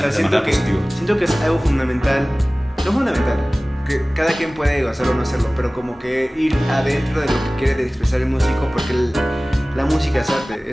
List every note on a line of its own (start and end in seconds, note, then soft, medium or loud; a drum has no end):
0.52 1.15 B1 medium
0.52 1.27 F#3 medium
0.52 1.26 B3 medium
0.52 1.27 C#4 medium
0.52 1.29 D#4 medium
0.52 1.29 G#4 medium
0.52 kick loud
0.52 closed hi-hat medium
0.90 closed hi-hat soft
0.90 shaker soft
1.27 1.59 A1 medium
1.27 2.02 G3 medium
1.27 2.02 B3 medium
1.27 2.03 C#4 medium
1.27 2.04 E4 medium
1.27 2.04 A4 medium
1.27 snare medium
1.27 closed hi-hat medium
1.65 1.96 C#2 medium
1.65 kick medium
1.65 closed hi-hat soft
1.65 shaker soft
2.01 2.65 C2 medium
2.01 3.15 F#3 medium
2.01 3.15 A#3 medium
2.01 2.11 B3 soft
2.01 3.16 D#4 medium
2.01 3.16 G#4 medium
2.01 kick medium
2.01 closed hi-hat medium
2.10 3.19 C4 medium
2.40 kick medium
2.40 shaker soft
2.78 3.09 D#2 medium
2.78 snare loud
2.78 closed hi-hat medium
3.12 3.46 C#2 medium
3.12 3.22 D3 medium
3.12 4.98 B3 medium
3.12 4.99 C#4 medium
3.12 shaker soft
3.17 5.01 F3 medium
3.17 5.00 D4 medium
3.17 5.01 G#4 medium
3.53 4.15 C#2 medium
3.53 kick loud
3.53 closed hi-hat medium
3.90 shaker medium
4.27 snare medium
4.27 closed hi-hat medium
4.65 4.96 D2 medium
4.65 kick medium
4.65 shaker soft
5.00 5.65 C#2 medium
5.00 6.48 F#3 medium
5.00 6.49 A#3 medium
5.00 6.50 C#4 medium
5.04 6.51 E4 medium
5.04 6.52 G#4 medium
5.04 closed hi-hat medium
5.40 kick medium
5.40 shaker medium
6.51 7.15 B1 loud
6.51 7.27 F#3 medium
6.51 7.26 B3 medium
6.51 7.27 C#4 medium
6.51 6.62 D4 soft
6.51 7.29 G#4 medium
6.51 kick loud
6.51 crash medium
6.60 7.32 D#4 medium
6.90 shaker soft
7.26 7.59 A1 medium
7.26 7.74 G3 medium
7.26 7.75 B3 medium
7.26 7.75 C#4 medium
7.26 7.75 E4 medium
7.26 7.76 A4 medium
7.26 snare loud
7.26 closed hi-hat medium
7.65 7.96 C#2 medium
7.65 kick medium
7.65 closed hi-hat soft
7.65 shaker soft
8.04 8.65 C2 loud
8.04 kick medium
8.04 closed hi-hat medium
8.39 8.96 G#3 medium
8.39 8.97 C4 medium
8.39 8.97 D#4 medium
8.39 8.98 F#4 medium
8.39 8.98 A#4 medium
8.39 kick medium
8.39 shaker medium
8.78 9.09 D#2 medium
8.78 snare loud
8.78 closed hi-hat medium
9.14 9.46 C#2 medium
9.14 10.37 G#3 medium
9.14 10.37 C#4 medium
9.14 10.38 D4 medium
9.14 10.38 F4 medium
9.14 10.38 B4 medium
9.14 shaker medium
9.53 10.15 C#2 medium
9.53 kick loud
9.53 closed hi-hat medium
9.90 10.13 F5 medium
9.90 closed hi-hat soft
9.90 shaker medium
10.14 10.27 G#5 medium
10.27 10.51 B5 medium
10.27 snare loud
10.27 closed hi-hat medium
10.52 10.55 G#5 medium